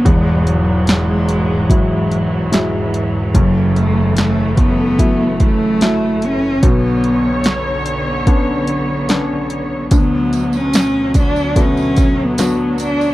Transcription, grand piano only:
\new Staff \with { instrumentName = "Grand piano" } { \time 4/4 \key fis \minor \tempo 4 = 73 <e,, e,>2 <fis gis e'>4 <fis gis e'>4 | <fis,, fis,>2 <fis a e'>4 <fis a e'>4 | <b,, b,>2 <b cis' d'>4 <b cis' d'>4 | <d, d>2 <a b fis'>4 <b d' fis'>4 | }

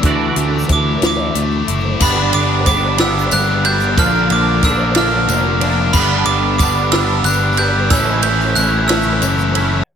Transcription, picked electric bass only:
\new Staff \with { instrumentName = "Picked electric bass" } { \clef bass \time 6/8 \key g \lydian \tempo 4. = 61 d,8 d,8 d,8 d,8 d,8 fis,,8 | g,,8 g,,8 g,,4 g,,4 | bes,,8 bes,,8 bes,,4 f,,4 | g,,8 g,,8 g,,4 g,,4 |
a,,8 a,,8 a,,4 fis,,4 | }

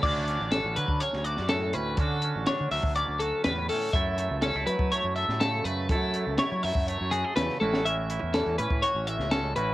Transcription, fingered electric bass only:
\new Staff \with { instrumentName = "Fingered electric bass" } { \clef bass \time 4/4 \key d \lydian \tempo 4 = 123 d,8. a,,8 a,,16 d16 d16 r16 d,8 fis,8. d,8 | d8. a,,16 r16 d16 d,16 d,8 d,8 r16 e,8 r8 | fis,8. cis,8 cis,16 fis16 fis16 r16 fis,8 a,8. fis,8 | fis8. cis,16 r16 fis16 fis,16 fis,8 fis,8 r16 e,16 r16 a,,8~ |
a,,8. e,8 e,16 a,16 a,16 r16 a,,8 cis,8. a,,8 | }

